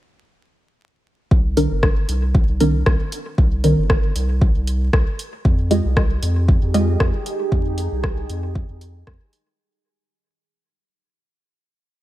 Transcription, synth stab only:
1.57 D#3 C4 D4 A#4
2.60 D#3 C4 D4 A#4
3.64 D#3 C4 D4 A#4
5.71 G#3 F4 G4 D#5
6.74 G#3 F4 G4 D#5

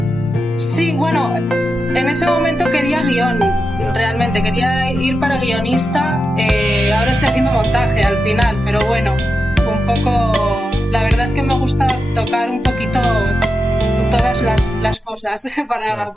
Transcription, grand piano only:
1.51 C5
2.27 D5
2.65 C5
3.41 G5
6.49 C5
7.27 E5
8.04 D5
8.81 C5
9.57 D5
10.34 D5
12.65 C5
13.42 E5
14.19 D5

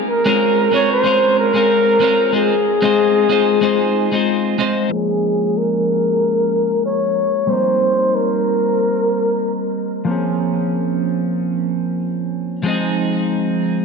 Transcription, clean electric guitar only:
0.26 G#3 C4 C#4 F4 A#4
0.72 G#3 C4 C#4 F4 A#4
1.04 G#3 C4 C#4 F4 A#4
1.54 G#3 C4 C#4 F4 A#4
2.00 G#3 C4 C#4 F4 A#4
2.33 G#3 C4 D#4 F4 C5
2.82 G#3 C4 D#4 F4 C5
3.29 G#3 C4 D#4 F4 C5
3.61 G#3 C4 D#4 F4 C5
4.12 G#3 C4 D#4 F4 C5
4.58 G#3 C4 D#4 F4 C5
4.89 F3 G#3 A#3
4.94 C#4 G#4
7.47 G3 A#3 C4
7.52 D#4 A#4
10.05 F3 A#3 C4
10.10 C#4 G#4
12.63 F3 G#3 C4
12.68 D#4 G#4

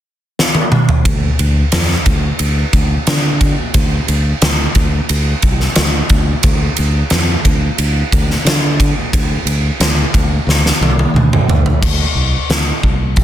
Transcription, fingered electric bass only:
1.05 D2
1.39 D2
1.73 F2
2.06 D2
2.40 D2
2.73 D2
3.07 D3
3.75 D2
4.09 D2
4.42 D2
4.76 D2
5.10 D2
5.43 C2
5.77 D2
6.10 D2
6.44 D2
6.79 D2
7.12 F2
7.46 D2
7.78 D2
8.13 D2
8.45 D3
9.14 D2
9.45 D2
9.80 D2
10.14 D2
10.47 D2
10.81 C2
11.14 D2
11.48 D2
11.83 D2
12.15 C2
12.50 D2
12.84 C2
13.17 A#1

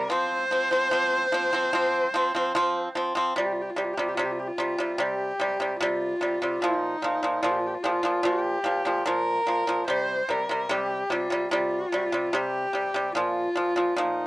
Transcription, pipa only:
0.10 F3 C4
0.51 F3 C4
0.71 F3 C4
0.91 F3 C4
1.32 F3 C4
1.53 F3 C4
1.73 F3 C4
2.14 F3 C4
2.35 F3 C4
2.55 F3 C4
2.95 F3 C4
3.15 F3 C4
3.36 C3 G3
3.76 C3 G3
3.97 C3 G3
4.17 C3 G3
4.58 C3 G3
4.78 C3 G3
4.98 C3 G3
5.40 C3 G3
5.60 C3 G3
5.80 C3 G3
6.21 C3 G3
6.42 C3 G3
6.62 A#2 F3
7.02 A#2 F3
7.23 A#2 F3
7.43 A#2 F3
7.84 A#2 F3
8.03 A#2 F3
8.23 A#2 F3
8.64 A#2 F3
8.85 A#2 F3
9.06 A#2 F3
9.47 A#2 F3
9.67 A#2 F3
9.88 C3 G3
10.29 C3 G3
10.49 C3 G3
10.69 C3 G3
11.10 C3 G3
11.30 C3 G3
11.51 C3 G3
11.92 C3 G3
12.12 C3 G3
12.33 C3 G3
12.73 C3 G3
12.94 C3 G3
13.15 A#2 F3
13.55 A#2 F3
13.76 A#2 F3
13.96 A#2 F3

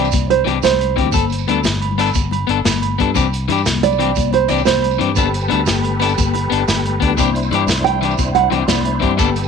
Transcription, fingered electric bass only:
0.14 C2
0.47 C2
0.64 C2
0.98 D2
1.15 G1
1.47 D2
1.64 G1
2.16 G1
2.49 G1
2.65 G1
3.00 G2
3.17 C2
3.49 G2
3.66 C2
4.17 C2
4.51 C2
4.67 C2
5.01 G2
5.17 G1
5.52 D2
5.68 G1
6.19 G1
6.52 G1
6.69 G1
7.02 D2
7.19 C2
7.51 G2
7.67 C2
8.19 C2
8.52 C2
8.68 C2
9.03 G2
9.19 G1

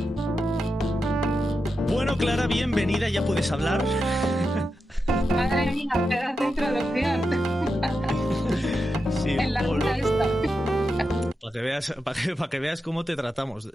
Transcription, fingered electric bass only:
Already playing: D2
0.16 A1
0.80 G1
1.87 F#1
2.52 F1
3.59 C2
4.24 F2
5.09 F2
5.30 F2
5.52 F2
5.94 F2
7.02 F2
7.66 A1
8.74 G#1
9.38 G1
10.45 D2
11.10 E2

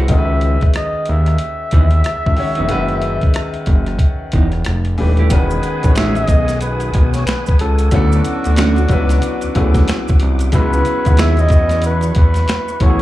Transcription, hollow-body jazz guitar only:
1.72 E3 B3 D#4
2.57 E3 B3 D#4
4.34 E3 B3 D#4
5.19 A3 E4 G4
5.97 G#3 D#4 F#4
8.57 A3 C#4 F#4
11.18 B3 E4 G#4

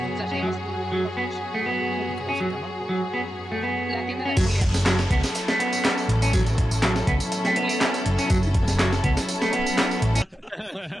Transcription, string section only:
Already playing: F#2 F#3 F#4 G#4
4.37 F#3 C#4 E4 A4

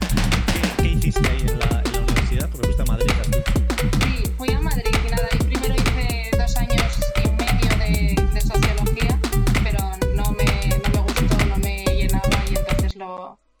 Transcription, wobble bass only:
0.10 D1
0.47 D1
0.79 E1
1.16 E1
1.39 E1
1.62 E1
1.94 E1
2.31 E1
2.63 E1
3.01 E1
3.24 E1
3.47 E1
3.79 E1
4.16 E1
4.48 D1
4.86 D1
5.09 D1
5.31 D1
5.63 D1
6.01 D1
6.33 D1
6.70 D1
6.93 D1
7.16 D1
7.48 D1
7.85 A1
8.17 E1
8.55 E1
8.78 E1
9.01 E1
9.33 E1
9.70 E1
10.02 E1
10.39 E1
10.62 E1
10.85 E1
11.17 E1
11.55 E1
11.86 D1
12.24 D1
12.47 D1
12.70 D1

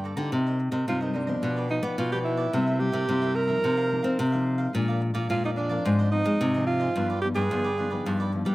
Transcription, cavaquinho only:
0.04 A4 D5 G5 A#5
0.17 D5 G5 A#5
0.32 D#4 A#4 C5 D#5
0.46 A#4 C5 D#5
0.59 muted cavaquinho stroke
0.71 A#4 C5 D#5
0.87 D#4 A#4 C5 D#5
1.01 A#4 C5 D#5
1.14 D#4 A#4 C5 D#5
1.27 A#4 C5 D#5
1.42 F4 G4 B4 D5
1.56 G4 B4 D5
1.69 muted cavaquinho stroke
1.82 G4 B4 D5
2.12 G4 B4 D5
2.37 G4 B4 D5
2.53 E4 A#4 C5 E5
2.66 A#4 C5 E5
2.80 muted cavaquinho stroke
2.92 A#4 C5 E5
3.08 E4 A#4 C5 E5
3.22 A#4 C5 E5
3.35 E4 A#4 C5 E5
3.47 A#4 C5 E5
3.63 D#4 A#4 C5 F5
3.77 A#4 C5 F5
3.90 muted cavaquinho stroke
4.03 A#4 C5 F5
4.32 A#4 C5 F5
4.58 A#4 C5 F5
4.73 G#4 A#4 D5 F5
4.88 A#4 D5 F5
5.01 muted cavaquinho stroke
5.14 A#4 D5 F5
5.30 G#4 A#4 D5 F5
5.44 A#4 D5 F5
5.56 G#4 A#4 D5 F5
5.69 A#4 D5 F5
5.85 F4 G#4 C5 D#5
5.99 G#4 C5 D#5
6.12 muted cavaquinho stroke
6.24 G#4 C5 D#5
6.54 G#4 C5 D#5
6.80 G#4 C5 D#5
6.95 F4 G4 B4 D5
7.10 G4 B4 D5
7.22 muted cavaquinho stroke
7.34 G4 B4 D5
7.50 F4 G4 B4 D5
7.64 G4 B4 D5
7.77 F4 G4 B4 D5
7.90 G4 B4 D5
8.06 F4 G4 B4 D5
8.20 G4 B4 D5
8.32 muted cavaquinho stroke
8.45 G4 B4 D5

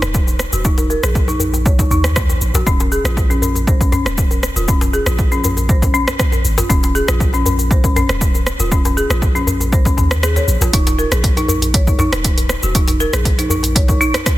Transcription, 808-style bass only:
0.02 D#1
0.53 D#1
1.03 A#1
1.91 D#2
2.41 A#1
2.54 A#1
3.04 A#1
4.05 D#1
4.56 D#1
5.06 A#1
6.45 G#1
6.70 D#1
7.08 A#1
8.09 D#1
8.60 D#1
9.10 A#1
9.98 D#2
10.48 A#1
10.61 A#1
10.73 D#1
11.12 A#1
12.12 D#1
12.63 D#1
13.13 A#1

